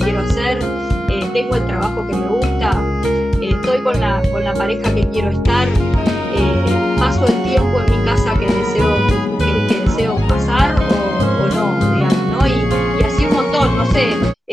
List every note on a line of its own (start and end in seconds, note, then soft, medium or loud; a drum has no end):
0.00 0.31 B1 medium
0.00 0.32 F#3 medium
0.00 0.33 B3 medium
0.00 0.32 D#4 medium
0.00 0.58 G#4 loud
0.00 0.31 A#4 medium
0.00 0.31 C#5 medium
0.00 muted clean electric guitar stroke soft
0.00 cross-stick loud
0.00 muted conga soft
0.18 muted clean electric guitar stroke soft
0.18 cross-stick soft
0.18 high conga medium
0.30 0.89 C#2 medium
0.30 1.28 G#3 medium
0.30 1.28 C4 medium
0.30 1.28 C#4 medium
0.30 0.42 C#4 soft
0.30 0.43 G#4 medium
0.30 1.29 A#4 medium
0.30 0.43 C5 medium
0.30 kick loud
0.30 closed hi-hat medium
0.30 low conga medium
0.48 0.57 C#4 soft
0.48 0.57 G#4 medium
0.48 0.57 C5 medium
0.61 0.76 C#4 medium
0.61 1.24 F4 medium
0.61 0.76 G#4 medium
0.61 0.77 C5 medium
0.61 closed hi-hat medium
0.61 muted conga soft
0.61 low conga medium
0.79 muted conga soft
0.90 muted clean electric guitar stroke soft
0.90 kick medium
0.90 closed hi-hat medium
0.90 high conga medium
1.08 1.18 C#4 soft
1.08 1.18 G#4 soft
1.08 1.17 C5 medium
1.08 kick medium
1.21 1.56 F#4 medium
1.21 cross-stick loud
1.21 closed hi-hat medium
1.21 muted conga soft
1.21 high conga medium
1.39 muted clean electric guitar stroke soft
1.39 muted conga soft
1.51 2.39 A#1 medium
1.51 1.73 C#4 medium
1.51 2.15 F4 medium
1.51 1.68 G#4 medium
1.51 1.68 C5 medium
1.51 closed hi-hat medium
1.51 low conga medium
1.69 muted clean electric guitar stroke soft
1.81 muted clean electric guitar stroke soft
1.81 closed hi-hat medium
1.81 muted conga soft
1.81 high conga medium
1.99 muted clean electric guitar stroke soft
1.99 muted conga soft
2.11 2.33 G#3 medium
2.11 2.34 C4 medium
2.11 2.34 C#4 medium
2.11 2.28 C#4 medium
2.11 2.76 F#4 medium
2.11 2.28 G#4 medium
2.11 2.34 A#4 medium
2.11 2.28 C5 medium
2.11 closed hi-hat medium
2.11 high conga medium
2.42 2.65 C#2 medium
2.42 2.70 G#3 medium
2.42 2.73 C4 medium
2.42 2.71 C#4 medium
2.42 2.73 A#4 medium
2.42 cross-stick loud
2.42 closed hi-hat medium
2.42 muted conga soft
2.60 muted clean electric guitar stroke soft
2.60 muted conga soft
2.60 high conga medium
2.71 3.32 C#2 medium
2.71 3.70 G#3 medium
2.71 3.71 C#4 medium
2.71 2.88 C#4 medium
2.71 3.70 F4 medium
2.71 2.89 F4 medium
2.71 3.04 G#4 medium
2.71 2.80 A4 medium
2.71 2.89 A#4 medium
2.71 kick loud
2.71 closed hi-hat medium
2.71 low conga medium
2.79 3.74 A#4 medium
3.03 3.19 C#4 medium
3.03 3.19 F4 medium
3.03 3.19 A#4 medium
3.03 3.37 A#4 loud
3.03 closed hi-hat medium
3.03 muted conga soft
3.03 low conga medium
3.33 3.91 G#4 loud
3.33 muted clean electric guitar stroke soft
3.33 kick medium
3.33 closed hi-hat medium
3.33 high conga medium
3.51 3.61 C#4 soft
3.51 3.60 F4 soft
3.51 3.60 A#4 medium
3.51 kick medium
3.63 cross-stick loud
3.63 closed hi-hat medium
3.63 muted conga soft
3.63 high conga medium
3.82 muted clean electric guitar stroke soft
3.90 3.98 D#5 medium
3.94 4.81 A#1 medium
3.94 4.09 C#4 medium
3.94 4.10 F4 medium
3.94 4.10 A#4 medium
3.94 5.17 C#5 loud
3.94 closed hi-hat medium
3.94 low conga medium
4.24 muted clean electric guitar stroke soft
4.24 kick medium
4.24 closed hi-hat medium
4.24 high conga medium
4.42 muted clean electric guitar stroke soft
4.54 4.77 G#3 medium
4.54 4.70 C#4 medium
4.54 4.77 C#4 soft
4.54 4.70 F4 medium
4.54 4.77 F4 medium
4.54 4.71 A#4 medium
4.54 4.77 A#4 medium
4.54 closed hi-hat medium
4.54 high conga medium
4.84 4.99 G#1 loud
4.84 5.26 G#3 medium
4.84 5.26 C#4 medium
4.84 5.27 F#4 medium
4.84 5.27 A#4 loud
4.84 muted clean electric guitar stroke soft
4.84 cross-stick loud
4.84 closed hi-hat loud
4.84 muted conga soft
5.03 muted clean electric guitar stroke soft
5.03 kick medium
5.03 high conga medium
5.14 5.38 F1 medium
5.14 5.28 C#4 medium
5.14 5.28 F#4 medium
5.14 5.28 A#4 medium
5.14 closed hi-hat medium
5.14 low conga medium
5.34 5.42 C#4 soft
5.34 5.42 F#4 medium
5.34 5.42 A#4 medium
5.45 6.20 F#1 loud
5.45 6.05 F#3 medium
5.45 7.85 F#3 medium
5.45 6.06 A#3 medium
5.45 5.61 A#3 medium
5.45 6.06 C#4 medium
5.45 6.06 F4 medium
5.45 5.62 F4 medium
5.45 7.85 G#4 medium
5.45 6.06 G#4 medium
5.45 5.62 G#4 medium
5.45 7.54 A#4 medium
5.45 10.26 C#5 medium
5.45 7.85 F5 medium
5.45 7.54 A#5 medium
5.45 kick loud
5.45 crash loud
5.45 muted conga soft
5.63 muted conga soft
5.75 muted clean electric guitar stroke soft
5.75 kick medium
5.75 closed hi-hat medium
5.75 high conga medium
5.80 5.94 F4 medium
5.93 6.03 A#3 medium
5.93 6.42 D#4 medium
5.93 6.03 F4 medium
5.93 6.02 G#4 medium
5.93 kick loud
6.06 muted clean electric guitar stroke soft
6.06 snare loud
6.06 closed hi-hat medium
6.06 muted conga soft
6.06 high conga medium
6.24 high conga soft
6.36 6.50 C#2 medium
6.36 6.58 F#3 medium
6.36 6.52 A#3 medium
6.36 6.58 A#3 medium
6.36 6.58 C#4 medium
6.36 6.52 F4 medium
6.36 6.58 F4 medium
6.36 6.58 G#4 medium
6.36 6.52 G#4 medium
6.36 closed hi-hat medium
6.36 low conga medium
6.40 6.69 C#4 medium
6.54 6.77 F#2 loud
6.54 muted clean electric guitar stroke soft
6.66 7.48 F#3 medium
6.66 7.48 A#3 medium
6.66 7.48 C#4 medium
6.66 6.75 F#4 medium
6.66 7.48 F5 medium
6.66 muted clean electric guitar stroke soft
6.66 closed hi-hat medium
6.66 muted conga soft
6.66 high conga medium
6.70 7.19 F4 medium
6.70 7.52 G#4 medium
6.84 muted conga soft
6.96 7.10 C#2 loud
6.96 7.12 A#3 medium
6.96 7.12 F4 medium
6.96 7.13 G#4 medium
6.96 closed hi-hat medium
6.96 high conga medium
7.15 7.24 F#2 loud
7.15 7.63 F#4 loud
7.27 snare loud
7.27 closed hi-hat loud
7.27 muted conga soft
7.45 muted clean electric guitar stroke soft
7.45 snare soft
7.45 muted conga soft
7.45 high conga medium
7.57 7.80 F#1 medium
7.57 7.73 A#3 medium
7.57 7.73 F4 medium
7.57 7.73 G#4 medium
7.57 kick medium
7.57 closed hi-hat medium
7.57 low conga medium
7.61 8.31 G#4 loud
7.75 muted clean electric guitar stroke soft
7.86 8.62 G#1 medium
7.86 8.48 F#3 medium
7.86 14.34 G#3 medium
7.86 8.48 A#3 medium
7.86 8.03 B3 medium
7.86 9.67 B3 medium
7.86 8.48 B3 medium
7.86 8.48 D#4 medium
7.86 10.26 F#4 medium
7.86 8.03 F#4 medium
7.86 10.27 G#4 medium
7.86 8.48 G#4 medium
7.86 8.04 A#4 medium
7.86 9.68 B5 loud
7.86 kick loud
7.86 closed hi-hat medium
7.86 muted conga soft
8.06 muted conga soft
8.17 muted clean electric guitar stroke soft
8.17 kick medium
8.17 closed hi-hat medium
8.17 high conga medium
8.29 8.39 A4 medium
8.36 8.45 B3 soft
8.36 8.45 F#4 medium
8.36 8.44 A#4 medium
8.36 8.75 A#4 loud
8.36 kick medium
8.48 muted clean electric guitar stroke soft
8.48 snare loud
8.48 closed hi-hat medium
8.48 muted conga soft
8.48 high conga medium
8.66 muted clean electric guitar stroke soft
8.66 muted conga soft
8.66 high conga soft
8.75 8.82 A#4 medium
8.75 low conga medium
8.79 8.92 D#2 medium
8.79 9.00 F#3 medium
8.79 9.00 A#3 medium
8.79 8.94 B3 medium
8.79 9.00 B3 medium
8.79 9.00 D#4 medium
8.79 8.94 F#4 medium
8.79 9.01 G#4 medium
8.79 8.94 A#4 medium
8.79 9.10 B4 loud
8.79 closed hi-hat medium
8.96 9.19 G#2 loud
8.96 muted clean electric guitar stroke soft
9.08 9.90 F#3 medium
9.08 9.90 G#3 medium
9.08 9.91 B3 medium
9.08 9.91 D#4 medium
9.08 9.91 G#4 medium
9.08 9.24 G#4 loud
9.08 muted clean electric guitar stroke soft
9.08 kick medium
9.08 closed hi-hat medium
9.08 muted conga soft
9.08 high conga medium
9.26 muted clean electric guitar stroke soft
9.26 muted conga soft
9.39 9.52 D#2 medium
9.39 9.54 B3 medium
9.39 9.55 F#4 medium
9.39 9.55 A#4 medium
9.39 9.96 B4 loud
9.39 closed hi-hat medium
9.39 high conga medium
9.57 9.66 G#2 medium
9.69 snare loud
9.69 closed hi-hat medium
9.77 9.86 B3 medium
9.77 9.86 B4 medium
9.85 9.98 B3 medium
9.85 9.93 C#4 medium
9.85 9.99 F#4 medium
9.85 9.99 A#4 medium
9.85 9.92 C#5 medium
9.85 kick loud
9.85 snare soft
9.85 high conga medium
9.93 9.99 D#4 medium
9.93 9.99 D#5 medium
9.97 10.07 F4 medium
9.97 10.07 F5 medium
9.97 muted clean electric guitar stroke soft
9.97 muted fingered electric bass stroke soft
9.97 closed hi-hat medium
9.97 low conga medium
10.06 10.16 F#4 medium
10.06 10.16 F#5 loud
10.17 10.26 G#1 medium
10.17 10.23 G#4 medium
10.17 10.23 G#5 medium
10.17 muted clean electric guitar stroke soft
10.23 10.29 A#4 medium
10.23 10.29 A#5 loud
10.29 11.04 C#2 loud
10.29 14.34 C#3 medium
10.29 10.89 F3 medium
10.29 10.49 F3 medium
10.29 10.89 G#3 medium
10.29 10.89 C4 medium
10.29 10.49 C#4 medium
10.29 10.90 C#4 medium
10.29 10.45 F4 medium
10.29 10.49 F4 medium
10.29 10.45 G#4 medium
10.29 10.90 G#4 medium
10.29 12.07 C5 medium
10.29 10.45 C5 loud
10.29 12.39 C5 medium
10.29 12.39 F5 medium
10.29 12.07 C6 loud
10.29 kick loud
10.29 closed hi-hat medium
10.29 muted conga soft
10.59 10.70 F4 medium
10.59 muted clean electric guitar stroke soft
10.59 kick medium
10.59 closed hi-hat medium
10.59 high conga medium
10.77 11.24 D#4 medium
10.77 10.86 F4 soft
10.77 10.86 G#4 medium
10.77 10.86 C5 medium
10.77 kick loud
10.89 snare loud
10.89 closed hi-hat medium
10.89 muted conga soft
10.89 high conga medium
11.07 muted clean electric guitar stroke soft
11.07 muted conga soft
11.07 high conga soft
11.19 11.33 G#2 medium
11.19 11.41 F3 medium
11.19 11.41 G#3 medium
11.19 11.42 C4 medium
11.19 11.42 C#4 medium
11.19 11.55 C#4 medium
11.19 11.35 F4 medium
11.19 11.35 G#4 medium
11.19 11.42 A#4 medium
11.19 11.36 C5 medium
11.19 closed hi-hat medium
11.19 low conga medium
11.37 11.61 C#3 loud
11.37 muted clean electric guitar stroke soft
11.50 12.31 C#3 medium
11.50 12.31 G#3 medium
11.50 12.31 C4 medium
11.50 12.32 C#4 medium
11.50 12.02 F4 loud
11.50 12.32 G#4 medium
11.50 muted clean electric guitar stroke soft
11.50 closed hi-hat medium
11.50 muted conga soft
11.50 high conga medium
11.68 muted clean electric guitar stroke soft
11.80 11.94 G#2 loud
11.80 11.95 F4 medium
11.80 11.96 G#4 medium
11.80 11.96 C5 medium
11.80 closed hi-hat medium
11.80 high conga medium
11.98 12.08 C#3 medium
11.98 12.44 F#4 medium
11.98 muted clean electric guitar stroke soft
12.10 snare loud
12.10 closed hi-hat loud
12.28 muted clean electric guitar stroke soft
12.28 muted conga soft
12.28 high conga medium
12.40 13.22 A#1 loud
12.40 13.38 F3 medium
12.40 13.38 A#3 medium
12.40 14.34 A#3 medium
12.40 13.39 C4 medium
12.40 12.62 C#4 medium
12.40 14.34 C#4 loud
12.40 13.39 C#4 medium
12.40 12.49 G4 medium
12.40 12.57 G#4 medium
12.40 13.23 G#4 loud
12.40 12.56 C5 medium
12.40 14.34 C#6 loud
12.40 kick loud
12.40 closed hi-hat medium
12.40 low conga medium
12.48 13.42 G#4 medium
12.58 muted clean electric guitar stroke soft
12.71 12.90 F3 medium
12.71 12.86 C#4 medium
12.71 12.90 C#4 medium
12.71 12.90 F4 medium
12.71 12.86 G#4 medium
12.71 12.87 C5 medium
12.71 closed hi-hat medium
12.71 low conga medium
13.00 kick medium
13.00 closed hi-hat medium
13.00 high conga medium
13.18 13.28 C#4 soft
13.18 13.27 G#4 medium
13.18 13.27 C5 medium
13.18 kick loud
13.22 13.65 A#4 loud
13.30 muted clean electric guitar stroke soft
13.30 snare loud
13.30 closed hi-hat medium
13.30 muted conga soft
13.30 high conga medium
13.48 muted clean electric guitar stroke soft
13.48 high conga soft
13.60 13.75 A#1 loud
13.60 13.83 F3 medium
13.60 13.83 A#3 medium
13.60 13.83 C4 medium
13.60 13.77 C#4 medium
13.60 13.83 C#4 medium
13.60 13.77 G#4 medium
13.60 13.83 A#4 medium
13.60 13.77 C5 medium
13.60 13.93 C5 medium
13.60 closed hi-hat medium
13.60 low conga medium
13.79 14.02 A#2 loud
13.79 muted clean electric guitar stroke soft
13.91 14.34 F3 medium
13.91 14.34 G#3 medium
13.91 14.34 A#3 medium
13.91 14.34 C#4 medium
13.91 14.34 D#4 medium
13.91 14.26 G#4 loud
13.91 muted clean electric guitar stroke soft
13.91 kick medium
13.91 snare medium
13.91 muted conga soft
13.91 high conga medium
14.08 muted clean electric guitar stroke medium
14.08 snare medium
14.08 muted conga soft
14.20 14.34 A#1 medium
14.20 14.34 C#4 medium
14.20 14.34 G#4 medium
14.20 14.34 C5 medium
14.20 snare medium
14.20 high conga medium
14.24 14.34 C#5 loud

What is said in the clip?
quiero hacer, eh, tengo el trabajo que me gusta, eh, estoy con la, con la pareja que quiero estar, eh, paso el tiempo en mi casa que deseo, que, deseo pasar o, no, digamos, ¿no? Y, y, así un montón, no sé,